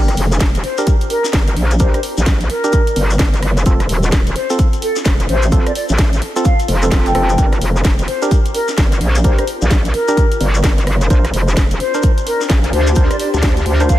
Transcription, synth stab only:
0.78 D4 G4 A#4
1.80 D4 G4 A#4
2.64 D4 G4 A#4
3.66 C4 F4 A4
4.50 C4 F4 A4
5.52 C4 F4 A4
6.36 C4 F4 A4
6.83 C4 F4 A4
6.92 C4 F4 A4
7.15 C4 F4 A4
7.38 D4 G4 A#4
8.22 D4 G4 A#4
9.24 D4 G4 A#4
10.08 D4 G4 A#4
11.10 D4 A#4 C5
11.94 D4 A#4 C5
12.96 D4 A#4 C5
13.80 D4 A#4 C5

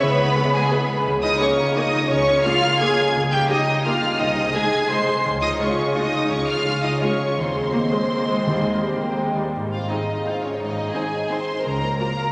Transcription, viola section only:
0.36 B3 G#4
0.72 B3 G#4
1.40 A#3 G#4
1.76 A#3 G#4
2.45 A#3 G#4
2.81 A#3 G#4
3.50 A#3 G4
3.86 A#3 G4
4.55 G#3 G#4
4.90 G#3 G#4
5.59 G#3 F4
5.96 G#3 F4
6.64 G#3 F4
7.02 G#3 F4
7.73 A#3
7.92 G#3
8.11 A#3
8.29 G#3
8.47 G3
8.64 G#3
8.81 G3
9.00 A#3
9.19 G#3
9.37 G3
9.90 C4 D#4
10.26 C4 D#4
10.94 C4 D#4
11.30 C4 D#4
11.99 A#3 F4

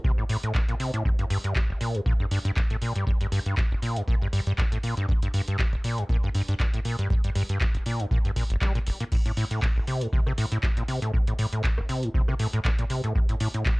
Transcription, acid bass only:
0.04 C3
0.18 A2
0.29 A2
0.43 A2
0.55 A2
0.69 A#2
0.80 C3
0.94 A2
1.05 G2
1.19 G2
1.30 G2
1.44 G2
1.56 G2
1.70 G1
1.81 A#2
1.95 G2
2.06 A#2
2.20 G2
2.31 G2
2.45 G2
2.56 G2
2.70 A2
2.82 A#2
2.96 G2
3.07 G2
3.21 G2
3.32 G2
3.46 G2
3.71 G1
3.82 A#2
3.96 G2
4.08 A#2
4.22 G2
4.33 G2
4.47 G2
4.58 G2
4.72 A2
4.83 A#2
4.97 G2
5.09 G2
5.22 G2
5.34 G2
5.48 G2
5.59 G2
5.73 G1
5.84 A#2
5.98 G2
6.09 A#2
6.23 G2
6.35 G2
6.48 G2
6.60 G2
6.74 A2
6.85 A#2
6.99 G2
7.10 G2
7.24 G2
7.35 G2
7.49 G2
7.61 G2
7.74 G1
7.86 A#2
8.00 G2
8.11 A#2
8.25 G2
8.36 A#2
8.50 G1
8.61 G3
8.75 A#2
8.87 G1
9.00 A#2
9.12 A2
9.26 A2
9.37 A2
9.51 A2
9.76 A1
9.87 C3
10.01 A2
10.13 C3
10.27 C3
10.38 A2
10.52 A2
10.63 A2
10.77 A#2
10.88 C3
11.02 A2
11.14 A2
11.27 A2
11.39 A2
11.53 A2
11.64 A2
11.78 A1
11.89 C3
12.03 A2
12.14 C3
12.28 C3
12.39 A2
12.53 A2
12.65 A2
12.79 A#2
12.90 C3
13.04 A2
13.15 A2
13.29 A2
13.41 A2
13.54 A2
13.66 A2

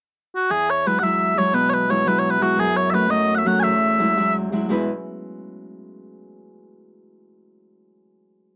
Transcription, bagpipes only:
0.36 F#4
0.51 G#4
0.70 C#5
0.87 B4
0.99 F#5
1.03 E5
1.38 C#5
1.54 B4
1.70 C#5
1.74 B4
1.90 C#5
2.08 B4
2.19 C#5
2.30 B4
2.42 F#4
2.60 G#4
2.77 C#5
2.90 E5
2.94 B4
3.10 D#5
3.35 E5 F#5
3.47 F#5
3.60 E5 G#5

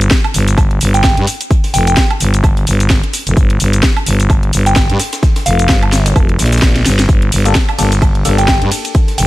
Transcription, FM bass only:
0.34 G1
0.81 G1
1.17 G2
1.74 F1
2.21 G1
2.67 G1
3.27 F1
3.37 G1
3.60 G1
4.07 G1
4.53 G1
4.90 G2
5.46 F1
5.69 G1
6.16 F1
6.39 A#1
6.62 A#1
6.86 G1
7.32 G1
7.79 G1
8.25 G1
8.62 G2
9.18 F1

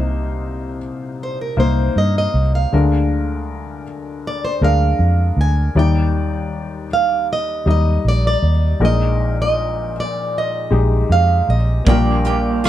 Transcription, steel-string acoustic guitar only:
Already playing: D#5
1.23 C5
1.41 A#4
1.60 C5
1.98 D#5
2.18 D#5
2.55 F5
4.27 D5
4.45 C5
4.64 F5
5.41 G#5
5.79 G5
6.93 F5
7.33 D#5
7.71 D#5
8.08 D5
8.27 D5
8.85 D#5
9.42 D#5
10.00 D5
10.38 D#5
11.12 F5
11.50 D#5
11.89 G5
12.27 G5

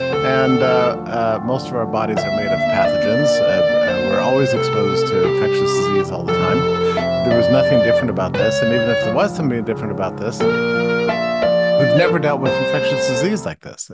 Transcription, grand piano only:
Already playing: F2 C3 A3 C4 F4
0.10 D2
0.27 A2
0.43 D3
0.61 F3
0.79 A3
0.95 F3
1.12 A2
1.29 F4
1.46 D3
1.63 F3
1.82 A3
1.98 F3
2.16 D2
2.32 A#2
2.49 D3
2.66 A#3
2.84 D4
3.01 A#3
3.18 A#2
3.34 A#4
3.52 D3
3.68 A#3
3.85 D4
4.03 A#3
4.20 C2
4.38 A2
4.55 C3
4.72 A3
4.89 C4
5.07 A3
5.24 C2
5.41 G2
5.59 C3
5.76 E3
5.93 G3
6.10 E3
6.28 F1 F2
6.62 C3
6.97 C4
7.32 C3
7.67 A3
8.00 C3
8.34 C#2
8.69 G#2
9.02 F3
9.37 G#2
9.70 C#3
10.04 G#2
10.40 A#1 A#2
10.74 F3
11.07 F4
11.42 F3
11.77 D4
12.10 F3
12.45 C2 C3
12.80 A3
13.14 A4

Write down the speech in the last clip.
And uh, uh, most of our bodies are made of pathogens. Uh, uh, we're always exposed to infectious disease all the time. There was nothing different about this. And even if there was something different about this, we've never dealt with infectious disease like this.